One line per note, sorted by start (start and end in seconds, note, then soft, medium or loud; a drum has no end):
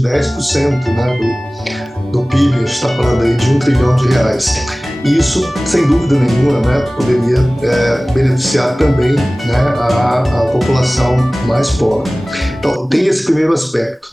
0.13 0.35 D2 medium
0.13 0.35 D3 medium
0.13 0.35 A3 medium
0.13 0.35 D4 medium
0.13 0.36 F#4 medium
0.13 0.26 D5 medium
0.13 0.34 D5 medium
0.13 0.49 F5 medium
0.13 0.26 F#5 medium
0.13 0.26 A5 loud
0.35 0.50 D4 soft
0.35 0.50 F#4 soft
0.35 0.44 D5 medium
0.35 0.50 D5 medium
0.35 0.44 F#5 medium
0.35 0.44 A5 medium
0.35 muted upright bass stroke medium
0.49 0.71 E2 medium
0.49 0.72 A3 medium
0.49 0.72 D4 medium
0.49 0.71 F#4 medium
0.49 0.63 D5 medium
0.49 0.71 D5 medium
0.49 0.63 F#5 medium
0.49 0.71 A5 medium
0.71 0.86 D4 soft
0.71 0.87 F#4 soft
0.71 0.80 D5 medium
0.71 0.86 D5 soft
0.71 0.85 F5 medium
0.71 0.80 F#5 medium
0.71 0.80 A5 medium
0.71 muted upright bass stroke medium
0.85 1.07 F#2 medium
0.85 1.08 D3 medium
0.85 1.08 A3 medium
0.85 1.08 D4 medium
0.85 1.08 F#4 medium
0.85 0.99 D5 medium
0.85 1.07 D5 medium
0.85 0.99 F#5 medium
0.85 0.99 A5 loud
0.85 1.07 A5 medium
1.08 1.22 D4 soft
1.08 1.22 F#4 soft
1.08 1.16 D5 medium
1.08 1.22 D5 soft
1.08 1.16 F#5 medium
1.08 1.16 A5 medium
1.08 1.22 C6 medium
1.08 muted upright bass stroke medium
1.22 1.43 G#2 medium
1.22 1.44 A3 medium
1.22 1.44 D4 medium
1.22 1.44 F#4 medium
1.22 1.35 D5 medium
1.22 1.43 D5 medium
1.22 1.35 F#5 medium
1.22 1.57 A5 loud
1.22 1.35 B5 medium
1.43 1.57 D4 soft
1.43 1.57 F#4 medium
1.43 1.52 D5 medium
1.43 1.58 D5 medium
1.43 1.52 F#5 medium
1.43 1.53 A5 medium
1.43 muted upright bass stroke medium
1.58 1.80 A2 medium
1.58 1.80 D3 medium
1.58 1.80 A3 medium
1.58 1.80 D4 medium
1.58 1.80 F#4 medium
1.58 1.72 D5 medium
1.58 1.79 D5 medium
1.58 1.72 F#5 medium
1.58 1.72 B5 loud
1.79 1.93 D4 medium
1.79 1.94 F#4 medium
1.79 1.88 D5 medium
1.79 1.95 D5 medium
1.79 1.88 F#5 medium
1.79 1.89 A5 loud
1.79 muted upright bass stroke medium
1.94 2.16 G2 medium
1.94 2.16 A3 medium
1.94 2.16 D4 medium
1.94 2.16 F#4 medium
1.94 2.07 D5 medium
1.94 2.15 D5 medium
1.94 2.07 F#5 medium
1.94 2.07 B5 medium
2.16 2.29 D4 soft
2.16 2.30 F#4 medium
2.16 2.25 D5 loud
2.16 2.30 D5 medium
2.16 2.25 F#5 medium
2.16 2.25 A5 loud
2.16 muted upright bass stroke medium
2.30 2.52 F#2 medium
2.30 2.52 D3 medium
2.30 2.52 A3 medium
2.30 2.53 D4 medium
2.30 2.52 F#4 medium
2.30 2.52 D5 medium
2.30 2.44 D5 medium
2.30 2.51 D5 medium
2.30 2.44 F#5 medium
2.30 2.44 B5 loud
2.52 2.66 D4 soft
2.52 2.67 F#4 soft
2.52 2.61 D5 medium
2.52 2.67 D5 medium
2.52 2.66 F5 medium
2.52 2.61 A5 medium
2.52 muted upright bass stroke medium
2.66 2.87 E2 medium
2.66 2.88 A3 medium
2.66 2.89 D4 soft
2.66 2.89 F#4 medium
2.66 2.80 D5 medium
2.66 2.87 D5 medium
2.66 2.80 F#5 medium
2.66 2.80 A5 medium
2.66 2.88 A5 medium
2.88 3.03 D4 soft
2.88 3.03 F#4 soft
2.88 2.97 D5 medium
2.88 3.03 D5 medium
2.88 3.02 F#5 medium
2.88 2.97 F#5 medium
2.88 2.98 A5 medium
2.88 muted upright bass stroke soft
3.03 3.24 D2 medium
3.03 3.25 D3 medium
3.03 3.25 A3 medium
3.03 3.25 D4 medium
3.03 3.25 F#4 medium
3.03 3.24 A4 medium
3.03 3.16 D5 medium
3.03 3.24 E5 medium
3.03 3.16 F#5 medium
3.03 3.16 A5 medium
3.03 kick loud
3.03 closed hi-hat medium
3.24 3.38 D4 soft
3.24 3.39 F#4 medium
3.24 3.39 A4 medium
3.24 3.33 D5 medium
3.24 3.33 F#5 medium
3.24 3.38 F#5 medium
3.24 3.33 A5 medium
3.24 muted upright bass stroke medium
3.24 closed hi-hat medium
3.38 3.60 G2 medium
3.38 3.61 D3 medium
3.38 3.61 A3 medium
3.38 3.61 D4 medium
3.38 3.60 F#4 medium
3.38 3.59 A4 medium
3.38 3.52 D5 medium
3.38 3.52 F#5 medium
3.38 3.60 A5 medium
3.38 snare loud
3.38 closed hi-hat medium
3.61 3.73 D4 medium
3.61 3.74 F#4 soft
3.61 3.75 A4 soft
3.61 3.69 D5 medium
3.61 3.69 F#5 medium
3.61 3.75 F#5 medium
3.61 3.70 A5 medium
3.61 muted upright bass stroke medium
3.61 closed hi-hat medium
3.74 3.96 F#2 medium
3.74 3.96 A3 medium
3.74 3.97 D4 medium
3.74 3.96 F#4 medium
3.74 3.95 A4 medium
3.74 3.88 D5 medium
3.74 3.96 D5 medium
3.74 3.88 F#5 medium
3.74 3.88 A5 medium
3.74 kick loud
3.74 closed hi-hat medium
3.96 4.11 D4 soft
3.96 4.11 F#4 soft
3.96 4.11 A4 soft
3.96 4.05 D5 medium
3.96 4.11 D5 medium
3.96 4.05 F#5 medium
3.96 4.05 A5 medium
3.96 muted upright bass stroke medium
3.96 closed hi-hat medium
4.11 4.32 C#2 medium
4.11 4.33 D3 medium
4.11 4.33 A3 medium
4.11 4.33 D4 medium
4.11 4.32 F#4 medium
4.11 4.31 A4 medium
4.11 4.24 D5 medium
4.11 4.24 F#5 medium
4.11 4.24 A5 medium
4.11 snare loud
4.11 closed hi-hat medium
4.32 4.46 D4 medium
4.32 4.46 F#4 medium
4.32 4.46 A4 medium
4.32 4.42 D5 medium
4.32 4.42 F#5 medium
4.32 4.42 B5 medium
4.32 muted upright bass stroke medium
4.32 closed hi-hat medium
4.46 4.68 D2 medium
4.46 4.69 D3 medium
4.46 4.69 A3 medium
4.46 4.69 D4 medium
4.46 4.69 F#4 medium
4.46 4.68 A4 medium
4.46 4.60 D5 medium
4.46 4.60 F#5 medium
4.46 4.69 A5 loud
4.46 4.60 B5 loud
4.46 kick loud
4.46 closed hi-hat medium
4.69 4.82 D4 soft
4.69 4.83 F#4 soft
4.69 4.83 A4 medium
4.69 4.78 D5 medium
4.69 4.83 F#5 medium
4.69 4.78 F#5 medium
4.69 4.78 A5 medium
4.69 muted upright bass stroke medium
4.69 closed hi-hat medium
4.82 5.04 F#2 medium
4.82 5.05 D3 medium
4.82 5.05 A3 medium
4.82 5.05 D4 medium
4.82 5.04 F#4 medium
4.82 5.03 A4 medium
4.82 4.96 D5 medium
4.82 5.04 E5 medium
4.82 4.96 F#5 medium
4.82 4.96 B5 medium
4.82 snare loud
4.82 closed hi-hat medium
5.04 5.18 D4 soft
5.04 5.19 F#4 medium
5.04 5.19 A4 medium
5.04 5.14 D5 medium
5.04 5.19 F#5 medium
5.04 5.14 F#5 medium
5.04 5.14 B5 medium
5.04 muted upright bass stroke soft
5.04 closed hi-hat medium
5.18 5.41 D2 medium
5.18 5.41 A3 medium
5.18 5.41 D4 medium
5.18 5.40 F#4 medium
5.18 5.39 A4 medium
5.18 5.32 D5 loud
5.18 5.41 E5 medium
5.18 5.32 F#5 medium
5.18 5.32 A5 loud
5.18 kick loud
5.18 closed hi-hat medium
5.40 5.54 D4 soft
5.40 5.55 F#4 soft
5.40 5.54 A4 medium
5.40 5.49 D5 medium
5.40 5.56 D5 medium
5.40 5.50 F#5 medium
5.40 5.50 A5 medium
5.40 muted upright bass stroke medium
5.40 closed hi-hat medium
5.54 5.77 B1 medium
5.54 5.77 D3 medium
5.54 5.77 A3 medium
5.54 5.77 D4 medium
5.54 5.77 F#4 medium
5.54 5.75 A4 medium
5.54 5.77 B4 medium
5.54 5.68 D5 medium
5.54 5.68 F#5 medium
5.54 5.68 A5 medium
5.54 snare loud
5.54 closed hi-hat medium
5.76 5.91 D4 soft
5.76 5.91 F#4 medium
5.76 5.92 A4 medium
5.76 5.86 D5 medium
5.76 5.93 D5 medium
5.76 5.86 F#5 medium
5.76 5.86 B5 medium
5.76 muted upright bass stroke medium
5.76 closed hi-hat medium
5.91 6.13 A1 medium
5.91 6.13 D3 medium
5.91 6.14 A3 medium
5.91 6.14 D4 medium
5.91 6.13 F#4 medium
5.91 6.12 A4 medium
5.91 6.13 B4 medium
5.91 6.05 D5 loud
5.91 6.05 F#5 medium
5.91 6.05 B5 loud
5.91 kick loud
5.91 closed hi-hat medium
6.13 6.27 D4 soft
6.13 6.28 F#4 soft
6.13 6.28 A4 medium
6.13 6.22 D5 medium
6.13 6.22 F#5 medium
6.13 6.22 B5 medium
6.13 muted upright bass stroke medium
6.13 closed hi-hat medium
6.26 6.49 E1 medium
6.26 6.50 D3 medium
6.26 6.50 A3 medium
6.26 6.50 D4 medium
6.26 6.50 F#4 medium
6.26 6.49 F#4 medium
6.26 6.48 A4 medium
6.26 6.40 D5 medium
6.26 6.40 F#5 medium
6.26 6.40 A5 medium
6.26 snare loud
6.26 closed hi-hat medium
6.48 6.63 D4 medium
6.48 6.64 F#4 medium
6.48 6.64 A4 medium
6.48 6.63 A4 medium
6.48 6.58 D5 medium
6.48 6.58 F#5 medium
6.48 6.58 A5 medium
6.48 muted upright bass stroke medium
6.48 closed hi-hat medium
6.62 6.85 F#1 medium
6.62 6.86 A3 medium
6.62 6.86 D4 medium
6.62 6.85 F#4 medium
6.62 6.86 F#4 medium
6.62 6.85 A4 medium
6.62 6.76 D5 medium
6.62 6.76 F#5 medium
6.62 6.76 B5 loud
6.62 kick loud
6.62 closed hi-hat loud
6.84 7.35 D4 medium
6.84 7.00 D4 soft
6.84 7.00 F#4 soft
6.84 7.00 A4 soft
6.84 6.94 D5 medium
6.84 6.94 F#5 medium
6.84 6.94 A5 medium
6.84 muted upright bass stroke medium
6.84 closed hi-hat medium
6.99 7.22 G1 medium
6.99 7.22 D3 medium
6.99 7.22 A3 medium
6.99 7.22 D4 medium
6.99 7.22 F#4 medium
6.99 7.21 A4 medium
6.99 7.13 D5 medium
6.99 7.13 F#5 medium
6.99 7.13 A5 medium
6.99 snare loud
6.99 closed hi-hat medium
7.21 7.36 D4 soft
7.21 7.37 F#4 medium
7.21 7.36 A4 medium
7.21 7.30 D5 medium
7.21 7.30 F#5 medium
7.21 7.30 A5 medium
7.21 muted upright bass stroke medium
7.21 closed hi-hat medium
7.35 7.57 A1 medium
7.35 7.58 A2 medium
7.35 7.58 E3 medium
7.35 7.58 G3 loud
7.35 7.58 C#4 loud
7.35 7.58 G4 medium
7.35 7.57 A4 loud
7.35 7.49 C#5 loud
7.35 7.49 E5 loud
7.35 7.49 A5 loud
7.35 kick loud
7.35 closed hi-hat medium
7.57 7.72 G3 soft
7.57 7.72 C#4 medium
7.57 7.72 G4 medium
7.57 7.73 A4 medium
7.57 7.66 C#5 loud
7.57 7.66 E5 medium
7.57 7.66 A5 medium
7.57 muted upright bass stroke soft
7.57 closed hi-hat medium
7.72 7.94 B1 loud
7.72 7.94 A2 medium
7.72 7.94 E3 medium
7.72 7.95 G3 medium
7.72 7.95 C#4 loud
7.72 7.94 G4 medium
7.72 7.94 A4 loud
7.72 7.86 C#5 medium
7.72 7.86 E5 medium
7.72 7.86 A5 medium
7.72 snare loud
7.72 closed hi-hat medium
7.93 8.08 G3 medium
7.93 8.09 C#4 medium
7.93 8.09 G4 medium
7.93 8.09 A4 medium
7.93 8.02 C#5 loud
7.93 8.02 E5 medium
7.93 8.03 G5 loud
7.93 muted upright bass stroke medium
7.93 closed hi-hat medium
8.07 8.30 C#2 medium
8.07 8.31 G3 medium
8.07 8.31 C#4 medium
8.07 8.30 G4 medium
8.07 8.30 A4 medium
8.07 8.21 C#5 loud
8.07 8.21 E5 loud
8.07 8.21 F#5 loud
8.07 kick loud
8.07 closed hi-hat medium
8.30 8.44 G3 soft
8.30 8.45 C#4 medium
8.30 8.45 G4 medium
8.30 8.45 A4 medium
8.30 8.39 C#5 medium
8.30 8.39 E5 medium
8.30 8.39 A5 loud
8.30 muted upright bass stroke medium
8.30 closed hi-hat medium
8.45 8.65 E2 medium
8.45 8.67 A2 medium
8.45 8.67 E3 medium
8.45 8.67 G3 medium
8.45 8.67 C#4 medium
8.45 8.67 G4 medium
8.45 8.66 A4 medium
8.45 8.58 C#5 medium
8.45 8.58 E5 medium
8.45 8.58 A5 loud
8.45 snare loud
8.45 closed hi-hat medium
8.66 8.81 G3 medium
8.66 8.82 C#4 medium
8.66 8.82 G4 medium
8.66 8.81 A4 medium
8.66 8.75 C#5 medium
8.66 8.75 E5 medium
8.66 8.75 A5 medium
8.66 muted upright bass stroke soft
8.66 closed hi-hat medium
8.80 9.02 D2 medium
8.80 9.03 D3 medium
8.80 9.03 A3 medium
8.80 9.03 D4 medium
8.80 9.02 F#4 medium
8.80 9.01 A4 medium
8.80 8.93 D5 medium
8.80 9.02 E5 medium
8.80 8.93 F#5 medium
8.80 8.93 A5 loud
8.80 kick loud
8.80 closed hi-hat medium
9.02 9.16 D4 soft
9.02 9.17 F#4 medium
9.02 9.17 A4 medium
9.02 9.11 D5 medium
9.02 9.16 F#5 medium
9.02 9.11 F#5 medium
9.02 9.11 B5 medium
9.02 muted upright bass stroke medium
9.02 closed hi-hat medium
9.16 9.38 F#2 loud
9.16 9.39 D3 medium
9.16 9.39 A3 medium
9.16 9.38 D4 medium
9.16 9.38 F#4 medium
9.16 9.37 A4 medium
9.16 9.30 D5 medium
9.16 9.29 F#5 medium
9.16 9.30 A5 medium
9.16 9.38 A5 medium
9.16 snare loud
9.16 closed hi-hat medium
9.38 9.52 F#4 medium
9.38 9.53 A4 medium
9.38 9.47 D5 medium
9.38 9.47 F#5 medium
9.38 9.53 F#5 loud
9.38 9.47 B5 medium
9.38 muted upright bass stroke medium
9.38 snare soft
9.38 closed hi-hat medium
9.52 9.74 A2 medium
9.52 9.74 A3 medium
9.52 9.74 D4 medium
9.52 9.74 F#4 medium
9.52 9.72 A4 medium
9.52 9.65 D5 medium
9.52 9.74 D5 medium
9.52 9.66 F#5 medium
9.52 9.66 A5 loud
9.52 kick loud
9.52 closed hi-hat medium
9.74 9.88 D4 soft
9.74 9.89 F#4 medium
9.74 9.88 A4 soft
9.74 9.89 D5 medium
9.74 9.83 D5 medium
9.74 9.83 F#5 medium
9.74 9.83 A5 medium
9.74 muted upright bass stroke medium
9.74 closed hi-hat medium
9.88 10.10 G2 medium
9.88 10.11 D3 medium
9.88 10.11 A3 medium
9.88 10.11 D4 medium
9.88 10.10 F#4 medium
9.88 10.09 A4 medium
9.88 10.02 D5 medium
9.88 10.02 F#5 medium
9.88 10.02 A5 medium
9.88 snare loud
9.88 closed hi-hat medium
10.10 10.24 D4 medium
10.10 10.24 F#4 medium
10.10 10.24 A4 medium
10.10 10.19 D5 medium
10.10 10.19 F#5 medium
10.10 10.19 A5 medium
10.10 muted upright bass stroke medium
10.10 closed hi-hat medium
10.24 10.46 F#2 medium
10.24 10.46 D3 medium
10.24 10.46 A3 medium
10.24 10.47 D4 medium
10.24 10.46 F#4 medium
10.24 10.45 A4 medium
10.24 10.38 D5 medium
10.24 10.38 F#5 medium
10.24 10.38 A5 loud
10.24 10.47 A5 medium
10.24 kick loud
10.24 closed hi-hat medium
10.46 10.61 D4 soft
10.46 10.61 F#4 soft
10.46 10.61 A4 medium
10.46 10.55 D5 medium
10.46 10.55 F#5 medium
10.46 10.61 F#5 medium
10.46 10.55 A5 medium
10.46 muted upright bass stroke medium
10.46 closed hi-hat medium
10.60 10.82 E2 medium
10.60 10.83 D3 medium
10.60 10.83 A3 medium
10.60 10.83 D4 medium
10.60 10.82 F#4 medium
10.60 10.82 A4 medium
10.60 10.74 D5 medium
10.60 10.82 E5 medium
10.60 10.74 F#5 medium
10.60 10.74 A5 medium
10.60 snare loud
10.60 closed hi-hat medium
10.81 10.97 D4 soft
10.81 10.98 F#4 medium
10.81 10.97 A4 medium
10.81 10.91 D5 medium
10.81 10.91 F#5 medium
10.81 10.96 F#5 medium
10.81 10.91 A5 medium
10.81 muted upright bass stroke medium
10.81 closed hi-hat medium
10.96 11.18 D2 medium
10.96 11.19 A3 medium
10.96 11.20 D4 medium
10.96 11.19 F#4 medium
10.96 11.18 A4 medium
10.96 11.10 D5 medium
10.96 11.18 E5 medium
10.96 11.10 F#5 medium
10.96 11.10 A5 loud
10.96 kick loud
10.96 closed hi-hat medium
11.17 11.33 D4 soft
11.17 11.33 F#4 medium
11.17 11.33 A4 medium
11.17 11.27 D5 medium
11.17 11.32 D5 medium
11.17 11.27 F#5 medium
11.17 11.27 B5 medium
11.17 muted upright bass stroke medium
11.17 closed hi-hat medium
11.32 11.54 B1 medium
11.32 11.55 D3 medium
11.32 11.55 A3 medium
11.32 11.56 D4 medium
11.32 11.55 F#4 medium
11.32 11.55 A4 medium
11.32 11.54 B4 loud
11.32 11.46 D5 medium
11.32 11.46 F#5 medium
11.32 11.46 A5 medium
11.32 snare loud
11.32 closed hi-hat medium
11.54 11.70 F#4 medium
11.54 11.70 A4 medium
11.54 11.63 D5 medium
11.54 11.68 D5 medium
11.54 11.63 F#5 medium
11.54 11.63 A5 medium
11.54 muted upright bass stroke medium
11.54 closed hi-hat medium
11.58 11.70 D4 medium
11.67 11.90 A1 medium
11.67 11.91 A2 medium
11.67 11.91 E3 medium
11.67 11.91 G3 medium
11.67 11.91 C#4 medium
11.67 11.90 G4 medium
11.67 11.81 C#5 medium
11.67 11.82 E5 medium
11.67 11.82 A5 loud
11.67 kick loud
11.67 closed hi-hat medium
11.71 11.90 A4 medium
11.89 12.05 G3 medium
11.89 12.05 C#4 medium
11.89 12.06 G4 medium
11.89 12.05 A4 medium
11.89 11.99 C#5 medium
11.89 11.99 E5 medium
11.89 11.99 A5 loud
11.89 muted upright bass stroke medium
11.89 closed hi-hat medium
12.04 12.26 G1 medium
12.04 12.27 A2 medium
12.04 12.27 E3 medium
12.04 12.27 G3 loud
12.04 12.27 C#4 medium
12.04 12.27 G4 medium
12.04 12.26 A4 loud
12.04 12.18 C#5 medium
12.04 12.18 E5 medium
12.04 12.18 A5 medium
12.04 snare loud
12.04 closed hi-hat medium
12.26 12.40 G3 soft
12.26 12.41 C#4 soft
12.26 12.42 G4 medium
12.26 12.41 A4 medium
12.26 12.35 C#5 medium
12.26 12.35 E5 medium
12.26 12.62 E5 medium
12.26 12.35 B5 medium
12.26 muted upright bass stroke medium
12.26 snare soft
12.26 closed hi-hat medium
12.40 12.62 B1 medium
12.40 12.63 G3 medium
12.40 12.63 C#4 medium
12.40 12.63 G4 medium
12.40 12.62 A4 medium
12.40 12.54 C#5 medium
12.40 12.54 E5 medium
12.40 12.54 A5 loud
12.40 kick loud
12.40 closed hi-hat medium
12.63 12.76 G3 soft
12.63 12.76 C#4 soft
12.63 12.76 G4 soft
12.63 12.76 A4 medium
12.63 12.72 C#5 medium
12.63 12.72 E5 medium
12.63 12.76 F#5 medium
12.63 12.72 A5 medium
12.63 muted upright bass stroke medium
12.63 closed hi-hat medium